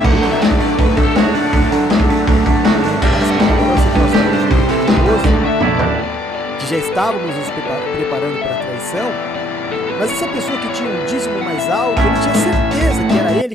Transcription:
<<
  \new Staff \with { instrumentName = "Analog synth pad" } { \time 4/4 \key g \lydian \tempo 4 = 161 << { <a' d'''>1~ | <a' d'''>1~ | <a' d'''>1 | <g' c'''>2 <fis' d'''>2 |
r1 | r1 | r1 | r1 |
r1 | } \\ { fis''1~ | fis''1 | g''1 | e''1 |
r1 | r1 | r1 | r1 |
r1 | } >> }
  \new Staff \with { instrumentName = "Lead electric guitar" } { \time 4/4 \key g \lydian fis''8. e''16 d''8 d''8 b'8 a'8 cis''8 d''8~ | d''8 r2. r8 | d''8. fis''8. g''8 d''8 b'4 c''8~ | c''8 a'8 b'8. c''16 d''8 e''8 d''4 |
d''4 d''4 a'8 b'8 b'8 cis''8 | d''8 b'8 a'4. e''8 d''4 | d''4 d''4 a'8 b'8 cis''8 cis''8 | d''8 cis''8 b'4. fis''8 e''4 |
e''4 e''4 cis''8 fis''8 e''4 | }
  \new Staff \with { instrumentName = "Distorted electric guitar" } { \time 4/4 \key g \lydian <d fis a d' fis'>8 <a d' fis'>8 <fis a d' fis'>4 <d fis a d' fis'>8 <a d' fis'>8 <fis a d' fis'>8 <a d' fis'>8 | <d fis a d' fis'>8 <a d' fis'>8 <fis a d' fis'>4 <d fis a d' fis'>8 <a d' fis'>8 <fis a d' fis'>8 <a d' fis'>8 | <g a d' g'>8 <a d' g'>8 <g a d' g'>4 <g a d' g'>8 <a d' g'>8 <g a d' g'>8 <a d' g'>8 | <c e g c' g'>8 <g c' g'>8 <e g c' g'>4 <d a d' fis'>8 <a d' fis'>8 <d a d' fis'>8 <a d' fis'>8 |
<g, d g b d'>1 | <g, d g b d'>1 | <e g b e'>1 | <e g b e'>1 |
<a, e a cis' e'>1 | }
  \new Staff \with { instrumentName = "Clean electric guitar" } { \time 4/4 \key g \lydian d8 fis8 fis8 a8 fis8 a8 fis'8 d'8 | d8 fis8 fis8 a8 fis8 a8 fis'8 d'8 | g8 a8 g8 a8 g8 a8 g'8 d'8 | c8 e8 e8 g8 d8 a8 e'8 d'8 |
r1 | r1 | r1 | r1 |
<a, e a cis' e'>1 | }
  \new Staff \with { instrumentName = "Picked electric bass" } { \clef bass \time 4/4 \key g \lydian d,8 d8 d,8 d8 d,8 d8 d,8 d8 | d,8 d8 d,8 d8 d,8 d8 d,8 gis,,8 | g,,8 g,8 g,,8 g,8 g,,8 g,8 g,,8 g,8 | c,8 c8 c,8 c,8 d,8 d8 b,,8 a,,8 |
r1 | r1 | r1 | r1 |
a,,8 a,16 a,,16 a,16 r16 a,,8 a,8 a,,16 a,16 a,,16 r16 a,16 a,,16 | }
  \new DrumStaff \with { instrumentName = "Drums" } \drummode { \time 4/4 <cymc bd>8 hho8 <hho sn>16 bd16 hho8 <hho bd>8 <hho bd>8 <hho sn>8 hho8 | <hho bd>8 hho8 <hho sn>16 bd16 hho8 <hho bd>8 <hho bd>8 <hho sn>8 hho8 | <cymc bd>8 hho8 <hho sn>16 bd16 hho8 <hho bd>8 <hho bd>8 <hho sn>8 hho8 | <hho bd>8 hho8 <hho sn>16 bd16 hho8 <bd sn>4 toml8 tomfh8 |
r4 r4 r4 r4 | r4 r4 r4 r4 | r4 r4 r4 r4 | r4 r4 r4 r4 |
<hh bd>8 hh8 <hh sn>8 <hh bd>8 hh16 bd16 hh8 <hh sn>8 hh8 | }
>>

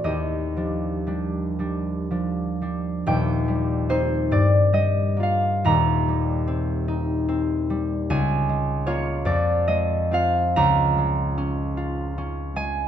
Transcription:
<<
  \new Staff \with { instrumentName = "Harp" } { \time 6/8 \key ees \major \tempo 4. = 48 << { <d'' ees''>2. | g''4 c''8 d''8 ees''8 f''8 | bes''2. | aes''4 des''8 d''8 ees''8 f''8 |
bes''2~ bes''8 aes''8 | } \\ { g'2.~ | g'2.~ | g'2. | r2. |
r2. | } >> }
  \new Staff \with { instrumentName = "Harp" } { \clef bass \time 6/8 \key ees \major ees,8 <f d'>8 <g d'>8 <g d'>8 <f d'>8 <g d'>8 | <ees,, ees,>8 g8 <c' ees'>8 g,8 g8 <bes f'>8 | <ees,, ees,>8 g8 c'8 ees'8 c'8 g8 | des,8 aes8 <bes f'>8 f,8 aes8 <c' f'>8 |
des,8 aes8 des'8 f'8 des'8 aes8 | }
>>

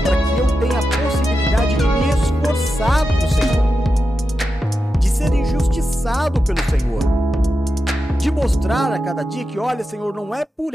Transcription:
<<
  \new Staff \with { instrumentName = "Violin section" } { \time 4/4 \key gis \minor \tempo 4 = 138 cis''4 r8 b'8. cis''8 dis''16 e''8 dis''8 | cis''4 r8 b'8. cis''8 dis''8. dis''8 | r1 | r1 |
r1 | r1 | }
  \new Staff \with { instrumentName = "Synth pluck" } { \time 4/4 \key gis \minor cis''2. r4 | ais'2 r2 | r1 | r1 |
r1 | r1 | }
  \new Staff \with { instrumentName = "Grand piano" } { \time 4/4 \key gis \minor <cis gis e'>2.~ <cis gis e'>8 <cis gis e'>8 | <dis cis' gis'>1 | <ais b gis'>1 | <e b gis'>1 |
<cis gis e'>2.~ <cis gis e'>8 <cis gis e'>8 | <dis cis' gis'>1 | }
  \new Staff \with { instrumentName = "Ambient pad" } { \clef bass \time 4/4 \key gis \minor << { <cis' gis'>1~ | <cis' gis'>1 | r1 | r1 |
r1 | r1 | } \\ { <e gis>1 | <ais, dis>1 | r1 | r1 |
r1 | r1 | } >> }
  \new Staff \with { instrumentName = "808-style bass" } { \clef bass \time 4/4 \key gis \minor cis,8. cis,4.~ cis,16 cis,8. cis,8. | dis,,8 dis,16 dis,,16 dis,4 e,,8 dis,,8 dis,8 dis,,8 | gis,,8. gis,,4.~ gis,,16 gis,8. gis,,8. | e,,8 e,,16 e,,16 e,,4 e,8 e,,8. e,,8 dis,,16 |
cis,8. cis,4.~ cis,16 cis,8. cis,8. | r1 | }
  \new DrumStaff \with { instrumentName = "Drums" } \drummode { \time 4/4 <hh bd>8. bd16 hh8 <hh ss>16 hh16 <hc hh>8. hh16 r16 bd16 <hh ss>8 | <hh bd>8. <hh bd>16 r8 <hh ss>8 hh8 bd16 hh16 bd16 hh16 <hh hho bd>32 hh32 <hh sn>32 hh32 | <hh bd>8. bd16 hh8 hh16 hh16 <hc hh>8. hh16 r16 bd16 hh8 | <hh bd>8. <hh bd>16 r8 hh8 hh8 bd16 hh16 hc16 <hh bd>16 hh8 |
<hh bd>8. bd16 hh8 hh16 hh16 <hc hh>8. hh16 r16 bd16 hh8 | r4 r4 r4 r4 | }
>>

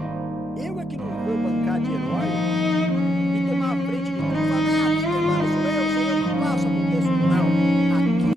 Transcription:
<<
  \new Staff \with { instrumentName = "Cello" } { \time 12/8 \key aes \major \tempo 4. = 57 r4. bes4 c'8 ees'4 des'2 | ees'4 f'8 ees'4. des'4 c'8 des'4 bes8 | }
  \new Staff \with { instrumentName = "Harp" } { \time 12/8 \key aes \major <aes,, g bes c' ees'>4. <aes,, g bes c' ees'>4. <aes,, f bes c' ees'>2. | <aes,, g c' ees'>4. <aes,, g c' ees'>4. <aes,, f bes des' ees'>4. <aes,, f bes des' ees'>4. | }
>>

